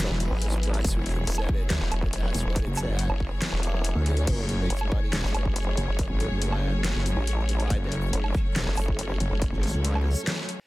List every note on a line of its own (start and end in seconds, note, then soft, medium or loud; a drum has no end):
0.00 4.23 F#3 medium
0.00 4.23 B3 medium
0.00 4.23 E4 medium
0.00 4.23 G#4 medium
0.00 0.81 B4 medium
0.10 0.29 E1 loud
0.20 closed hi-hat medium
0.31 0.83 G#1 loud
0.42 closed hi-hat medium
0.63 closed hi-hat medium
0.74 closed hi-hat soft
0.84 1.26 E1 loud
0.84 10.60 C#5 medium
0.84 kick loud
0.84 closed hi-hat medium
1.06 closed hi-hat medium
1.27 1.47 E1 medium
1.27 closed hi-hat medium
1.38 low woodblock medium
1.49 kick loud
1.70 1.79 D2 loud
1.70 snare loud
1.70 clap medium
1.70 closed hi-hat medium
1.81 1.90 E1 loud
1.92 2.33 E1 medium
1.92 closed hi-hat medium
1.92 low woodblock medium
2.02 kick medium
2.13 closed hi-hat medium
2.34 2.44 E1 loud
2.34 closed hi-hat medium
2.45 2.65 E1 loud
2.56 kick loud
2.56 closed hi-hat medium
2.67 2.86 F#1 loud
2.77 closed hi-hat medium
2.77 low woodblock medium
2.88 3.08 F#1 loud
2.99 closed hi-hat medium
3.10 3.29 F#1 loud
3.10 low woodblock medium
3.20 kick medium
3.42 snare loud
3.42 clap medium
3.42 closed hi-hat medium
3.52 3.94 E1 loud
3.63 closed hi-hat medium
3.84 closed hi-hat medium
3.95 4.26 D2 loud
4.06 closed hi-hat medium
4.17 closed hi-hat soft
4.27 4.69 F#1 loud
4.27 10.60 F#3 medium
4.27 10.60 A3 medium
4.27 10.60 C#4 medium
4.27 7.67 G#4 medium
4.27 kick loud
4.27 closed hi-hat medium
4.27 crash medium
4.49 closed hi-hat medium
4.70 4.90 F#1 medium
4.70 closed hi-hat medium
4.81 low woodblock medium
4.92 kick loud
5.13 5.22 E1 loud
5.13 snare loud
5.13 clap loud
5.13 closed hi-hat medium
5.24 5.33 F#1 medium
5.34 5.76 F#1 loud
5.34 closed hi-hat medium
5.34 low woodblock medium
5.45 kick medium
5.56 closed hi-hat medium
5.77 5.86 F#1 loud
5.77 closed hi-hat medium
5.88 6.08 F#1 loud
5.99 kick loud
5.99 closed hi-hat medium
6.10 6.29 G#1 loud
6.20 closed hi-hat medium
6.31 6.94 F#1 loud
6.42 closed hi-hat medium
6.52 low woodblock medium
6.84 snare loud
6.84 clap loud
6.84 closed hi-hat medium
6.95 7.15 F#1 loud
7.06 closed hi-hat medium
7.17 7.69 A1 medium
7.27 closed hi-hat medium
7.49 closed hi-hat medium
7.60 closed hi-hat soft
7.70 8.11 F#1 loud
7.70 10.60 A4 medium
7.70 kick loud
7.70 closed hi-hat medium
7.92 closed hi-hat medium
8.13 8.33 F#1 loud
8.13 closed hi-hat medium
8.24 low woodblock medium
8.35 kick loud
8.56 8.65 E1 loud
8.56 snare loud
8.56 clap medium
8.56 closed hi-hat medium
8.67 8.76 F#1 medium
8.77 9.19 F#1 medium
8.77 closed hi-hat medium
8.77 low woodblock medium
8.88 kick medium
8.99 closed hi-hat medium
9.20 9.29 F#1 loud
9.20 closed hi-hat medium
9.31 9.51 F#1 loud
9.42 kick loud
9.42 closed hi-hat medium
9.53 9.72 G#1 loud
9.63 closed hi-hat medium
9.74 10.15 C#2 loud
9.85 closed hi-hat medium
9.95 low woodblock medium
10.27 snare loud
10.27 clap medium
10.27 closed hi-hat medium
10.49 closed hi-hat soft